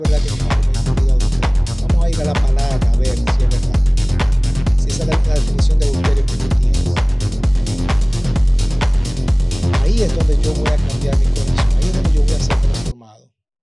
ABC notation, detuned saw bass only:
X:1
M:4/4
L:1/16
Q:1/4=130
K:Fm
V:1 name="Detuned saw bass" clef=bass
z F,,, F,,, F,,, z F,,, F,,, F,,, z F,,, F,,, F,,, z E,,, F,,, F,,, | z F,,, F,,, F,, z F,,, F,,, F,,, z B,,, B,,, B,,, z F,,, F,,, F,,, | z F,,, F,,, F,,, z F,,, F,,, F,,, z F,,, F,,, F,,, z E,,, F,,, F,,, | z F,,, F,,, F,, z F,,, F,,, F,,, z G,,, F,,, F,, z F,,, F,,, F,,, |
z F,,, F,,, F,,, z F,,, F,,, F,,, z F,,, F,,, F,,, z E,,, F,,, F,,, | z F,,, F,,, F,, z F,,, F,,, F,,, z B,,, B,,, B,,, z F,,, F,,, F,,, | z F,,, F,,, F,,, z F,,, F,,, F,,, z F,,, F,,, F,,, z E,,, F,,, F,,, |]